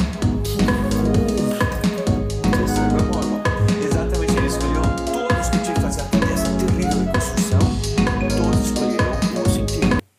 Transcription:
Already playing: analog synth pad G#4
0.13 closed hi-hat
0.22 sub bass G#1, tine electric piano G#3 B3 D#4 F#4, analog synth pad G#4, kick, closed hi-hat
0.45 open hi-hat
0.59 sub bass G#1, tine electric piano G#3 B3 D#4 F#4, snare, closed hi-hat
0.68 kick, cross-stick, closed hi-hat
0.82 soft synth lead C#5
0.91 tine electric piano G#3 B3 D#4 A#4, soft synth lead C#5, open hi-hat
1.05 soft synth lead D#5, closed hi-hat
1.14 kick, closed hi-hat
1.28 closed hi-hat
1.37 tine electric piano G#3 B3 D#4 F#4, soft synth lead D#5, open hi-hat
1.61 kick, cross-stick, closed hi-hat
1.75 sub bass G#1
1.84 snare, open hi-hat
1.98 soft synth lead C#5, closed hi-hat
2.07 sub bass G#1, tine electric piano G#3 B3 D#4 F#4, soft synth lead C#5, kick, closed hi-hat
2.30 open hi-hat
2.44 sub bass G#1, tine electric piano G#3 B3 D#4 F#4, snare, closed hi-hat
2.53 kick, cross-stick, closed hi-hat
2.67 soft synth lead F#5
2.76 tine electric piano G#3 B3 D#4 A#4, soft synth lead F#5, open hi-hat
2.90 soft synth lead D#5, closed hi-hat
2.99 kick, closed hi-hat
3.13 sub bass G#1, closed hi-hat
3.22 tine electric piano G#3 B3 D#4 F#4, open hi-hat
3.45 kick, cross-stick, closed hi-hat
3.59 sub bass G#2
3.68 snare, open hi-hat
3.82 closed hi-hat
3.91 sub bass A#1, tine electric piano A#3 C#4 F4 G#4, kick, closed hi-hat
4.14 open hi-hat
4.28 sub bass A#1, tine electric piano A#3 C#4 F4 G#4, snare, closed hi-hat
4.37 kick, cross-stick, closed hi-hat
4.52 soft synth lead D#5
4.60 tine electric piano A#3 C#4 F4 C5, soft synth lead D#5, open hi-hat
4.75 soft synth lead F5, closed hi-hat
4.84 kick, closed hi-hat
4.98 closed hi-hat
5.07 tine electric piano A#3 C#4 F4 G#4, soft synth lead F5, open hi-hat
5.30 kick, cross-stick, closed hi-hat
5.44 sub bass A#1
5.53 snare, open hi-hat
5.67 soft synth lead G#5, closed hi-hat
5.76 sub bass F#1, tine electric piano F#3 A3 C#4 E4, kick, closed hi-hat
5.99 open hi-hat
6.13 sub bass F#1, tine electric piano F#3 A3 C#4 E4, soft synth lead C#5, snare, closed hi-hat
6.22 soft synth lead C#5, kick, cross-stick, closed hi-hat
6.36 soft synth lead E5
6.45 tine electric piano F#3 A3 C#4 G#4, open hi-hat
6.59 open hi-hat
6.68 kick, closed hi-hat
6.82 sub bass F#1, soft synth lead F#5, closed hi-hat
6.91 sub bass F#1, tine electric piano F#3 A3 C#4 E4, open hi-hat
7.05 soft synth lead E5
7.14 soft synth lead E5, kick, cross-stick, closed hi-hat
7.28 sub bass E1
7.37 snare, open hi-hat
7.51 sub bass F#2, closed hi-hat
7.60 sub bass G#1, tine electric piano G#3 B3 D#4 F#4, analog synth pad G#4, kick, closed hi-hat, crash, tambourine
7.84 open hi-hat, tambourine
7.98 sub bass G#1, tine electric piano G#3 B3 D#4 F#4, snare, closed hi-hat, tambourine, claves
8.07 kick, cross-stick, closed hi-hat, tambourine
8.21 soft synth lead C#5, claves
8.30 tine electric piano G#3 B3 D#4 A#4, soft synth lead C#5, open hi-hat, tambourine
8.44 soft synth lead D#5, closed hi-hat, tambourine
8.53 kick, closed hi-hat, tambourine
8.67 closed hi-hat
8.76 tine electric piano G#3 B3 D#4 F#4, soft synth lead D#5, open hi-hat, tambourine
8.90 tambourine
8.99 kick, cross-stick, closed hi-hat, tambourine
9.13 sub bass G#1, tambourine
9.22 snare, open hi-hat, tambourine
9.36 soft synth lead C#5, closed hi-hat, tambourine
9.45 sub bass G#1, tine electric piano G#3 B3 D#4 F#4, soft synth lead C#5, kick, closed hi-hat, tambourine
9.68 open hi-hat, tambourine
9.82 sub bass G#1, tine electric piano G#3 B3 D#4 F#4, snare, closed hi-hat, tambourine, claves
9.91 kick, cross-stick, closed hi-hat, tambourine

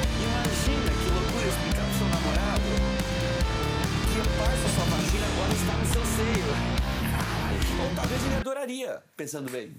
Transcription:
0.02 picked electric bass D1, overdriven electric guitar D2 A2 D3, lead electric guitar D5, kick, crash
0.24 picked electric bass D1, crash
0.45 picked electric bass D1, overdriven electric guitar D2 A2 D3, snare, crash
0.56 snare
0.65 picked electric bass D1, overdriven electric guitar D2 A2 D3, lead electric guitar A4, kick, crash
0.86 picked electric bass D1, overdriven electric guitar D2 A2 D3, kick, crash
1.08 picked electric bass D1, kick, crash
1.27 picked electric bass A1, overdriven electric guitar D2 A2 D3, lead electric guitar C5, snare, crash
1.48 overdriven electric guitar D2 A2 D3, lead electric guitar D5, crash
1.69 picked electric bass C2, overdriven electric guitar C3 G3 C4, lead electric guitar E5, kick, crash
1.73 distorted electric guitar G3 C4
1.92 picked electric bass C2, crash
2.12 picked electric bass C2, overdriven electric guitar C3 G3 C4, snare, crash
2.25 snare
2.33 overdriven electric guitar C3 G3 C4, lead electric guitar D5, kick, crash
2.54 picked electric bass C2, overdriven electric guitar C3 G3 C4, lead electric guitar C5, kick, crash
2.77 kick, crash
2.96 picked electric bass G1, overdriven electric guitar C3 G3 C4, snare, crash
3.18 picked electric bass A#1, overdriven electric guitar C3 G3 C4, crash
3.39 picked electric bass D1, overdriven electric guitar D2 A2 D3, lead electric guitar A4, kick, crash
3.60 picked electric bass D1, crash
3.81 picked electric bass D1, overdriven electric guitar D2 A2 D3, lead electric guitar G4, snare, crash
3.95 snare
4.02 picked electric bass D1, overdriven electric guitar D2 A2 D3, lead electric guitar A4, kick, crash
4.23 picked electric bass D1, overdriven electric guitar D2 A2 D3, lead electric guitar C5, kick, crash
4.46 picked electric bass D1, kick, crash
4.64 picked electric bass A1, overdriven electric guitar D2 A2 D3, lead electric guitar D5, snare
4.77 snare
4.86 overdriven electric guitar D2 A2 D3, snare
4.99 snare
5.07 picked electric bass D1, overdriven electric guitar D2 A2 D3, kick, crash
5.49 picked electric bass F1, overdriven electric guitar F2 C3 F3, snare, crash
5.70 picked electric bass D1, overdriven electric guitar D2 A2
5.91 picked electric bass D1, overdriven electric guitar D2 A2 D3, kick, crash
6.33 picked electric bass A#1, overdriven electric guitar A#2 F3 A#3, snare, crash
6.75 overdriven electric guitar C3 G3 C4, kick, crash
6.96 picked electric bass D1, overdriven electric guitar D2 A2
7.18 picked electric bass A1, overdriven electric guitar A2 E3 A3, snare, crash
7.40 picked electric bass D1, overdriven electric guitar D2 A2
7.61 picked electric bass F1, overdriven electric guitar F2 C3 F3, kick, crash
8.02 picked electric bass D1, overdriven electric guitar D2 A2 D3, snare, crash
8.24 picked electric bass D1, overdriven electric guitar D2 A2

